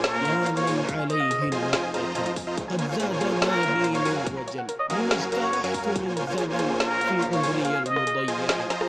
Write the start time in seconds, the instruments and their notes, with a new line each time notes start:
Already playing: detuned saw bass A#1, supersaw synth A#3 F4 C5 C#5 G#5
0.04 muted trumpet A#4, synth arpeggio sound C#5, snare, closed hi-hat
0.14 detuned saw bass A#1, supersaw synth A#3 F4 C5 C#5 A#5, synth arpeggio sound G#5
0.25 detuned saw bass A#1, supersaw synth A#3 F4 C5 C#5 F5, synth arpeggio sound F5, closed hi-hat
0.36 synth arpeggio sound F5
0.46 synth arpeggio sound F5, closed hi-hat
0.57 synth arpeggio sound A#4, muted trumpet C#5, closed hi-hat
0.67 detuned saw bass A#1, supersaw synth A#3 F4 C5 C#5 G#5, synth arpeggio sound G#4, open hi-hat
0.78 synth arpeggio sound C#5
0.88 synth arpeggio sound G#4, muted trumpet F5, kick, closed hi-hat
0.99 synth arpeggio sound G#5
1.10 synth arpeggio sound C5, muted trumpet D#5, closed hi-hat
1.20 synth arpeggio sound F5
1.31 synth arpeggio sound G#4, closed hi-hat
1.41 synth arpeggio sound C5
1.52 detuned saw bass F1, supersaw synth F3 F4 C5 D#5 G#5, synth arpeggio sound G#4, closed hi-hat
1.62 synth arpeggio sound G#4
1.73 detuned saw bass F1, supersaw synth F3 F4 C5 D#5 G#5, synth arpeggio sound D#5, snare, closed hi-hat
1.83 synth arpeggio sound G#5
1.94 detuned saw bass F1, supersaw synth F3 F4 C5 D#5 A#5, synth arpeggio sound G#4, closed hi-hat
2.05 synth arpeggio sound D#5
2.15 detuned saw bass F2, supersaw synth F3 F4 C5 D#5 A#5, synth arpeggio sound G#5, closed hi-hat
2.26 synth arpeggio sound D#5, closed hi-hat
2.36 synth arpeggio sound G#5, kick, open hi-hat
2.47 detuned saw bass F2, supersaw synth F3 F4 C5 D#5 A#5, synth arpeggio sound D#5
2.57 detuned saw bass A#1, supersaw synth A#3 F4 C5 C#5 G#5, synth arpeggio sound G#4, kick, closed hi-hat
2.68 synth arpeggio sound G#5
2.79 synth arpeggio sound A#4, closed hi-hat
2.89 synth arpeggio sound F5
3.00 synth arpeggio sound G#4, closed hi-hat
3.11 synth arpeggio sound A#4
3.21 detuned saw bass A#1, supersaw synth A#3 F4 C5 C#5 G#5, synth arpeggio sound G#4, closed hi-hat
3.32 synth arpeggio sound G#4
3.42 muted trumpet A#4, synth arpeggio sound C#5, snare, closed hi-hat
3.53 detuned saw bass A#1, supersaw synth A#3 F4 C5 C#5 A#5, synth arpeggio sound G#5
3.63 detuned saw bass A#1, supersaw synth A#3 F4 C5 C#5 F5, synth arpeggio sound F5, closed hi-hat
3.74 synth arpeggio sound F5
3.84 synth arpeggio sound F5, closed hi-hat
3.95 synth arpeggio sound A#4, muted trumpet C#5, closed hi-hat
4.05 detuned saw bass F#1, supersaw synth F#3 F#4 A#4 F5 G#5, synth arpeggio sound A#4, open hi-hat
4.16 synth arpeggio sound F5
4.27 synth arpeggio sound A#4, kick, closed hi-hat
4.37 synth arpeggio sound A#5
4.47 synth arpeggio sound C#5, closed hi-hat
4.58 synth arpeggio sound F#5
4.69 synth arpeggio sound A#4, closed hi-hat
4.79 synth arpeggio sound C#5, muted trumpet D#5
4.90 detuned saw bass F#1, supersaw synth F#3 F#4 A#4 F5 G#5, synth arpeggio sound A#4, muted trumpet D#5, closed hi-hat
5.00 synth arpeggio sound A#4
5.11 detuned saw bass F#1, supersaw synth F#3 F#4 A#4 F5 G#5, synth arpeggio sound F5, snare, closed hi-hat
5.22 synth arpeggio sound A#5
5.32 detuned saw bass F#1, supersaw synth F#3 F#4 A#4 F5 A#5, synth arpeggio sound F#5, closed hi-hat
5.43 muted trumpet C#5, synth arpeggio sound F#5
5.53 synth arpeggio sound F#5, closed hi-hat
5.64 detuned saw bass F#2, supersaw synth F#3 F#4 A#4 F5 G#5, synth arpeggio sound C#5, closed hi-hat
5.74 muted trumpet A#4, synth arpeggio sound A#4, kick, open hi-hat
5.85 muted trumpet A#4, synth arpeggio sound F5
5.95 detuned saw bass A#1, supersaw synth A#3 F4 C5 C#5 G#5, synth arpeggio sound G#4, kick, closed hi-hat
6.06 synth arpeggio sound G#5
6.17 synth arpeggio sound A#4, closed hi-hat
6.27 synth arpeggio sound F5
6.38 synth arpeggio sound G#4, closed hi-hat
6.48 synth arpeggio sound A#4
6.59 detuned saw bass A#1, supersaw synth A#3 F4 C5 C#5 G#5, synth arpeggio sound G#4, closed hi-hat
6.70 synth arpeggio sound G#4
6.80 muted trumpet A#4, synth arpeggio sound C#5, snare, closed hi-hat
6.91 detuned saw bass A#1, supersaw synth A#3 F4 C5 C#5 A#5, synth arpeggio sound G#5
7.01 detuned saw bass A#1, supersaw synth A#3 F4 C5 C#5 F5, synth arpeggio sound F5, closed hi-hat
7.12 synth arpeggio sound F5
7.22 synth arpeggio sound F5, closed hi-hat
7.33 synth arpeggio sound A#4, muted trumpet C#5, closed hi-hat
7.43 detuned saw bass A#1, supersaw synth A#3 F4 C5 C#5 G#5, synth arpeggio sound G#4, open hi-hat
7.54 synth arpeggio sound C#5
7.65 synth arpeggio sound G#4, muted trumpet F5, closed hi-hat
7.75 synth arpeggio sound G#5
7.86 synth arpeggio sound C5, muted trumpet D#5, closed hi-hat
7.96 synth arpeggio sound F5, cross-stick
8.07 synth arpeggio sound G#4, closed hi-hat
8.18 synth arpeggio sound C5
8.28 supersaw synth F3 F4 C5 D#5 G#5, synth arpeggio sound G#4, closed hi-hat
8.39 synth arpeggio sound G#4
8.49 supersaw synth F3 F4 C5 D#5 G#5, synth arpeggio sound D#5, snare, closed hi-hat
8.60 synth arpeggio sound G#5
8.70 supersaw synth F3 F4 C5 D#5 A#5, synth arpeggio sound G#5, snare, closed hi-hat
8.81 synth arpeggio sound G#4, cross-stick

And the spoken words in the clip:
يا من عليه المتكل قد زاد ما بي من وجل لما اجترحت من زلل في عمري المضيع.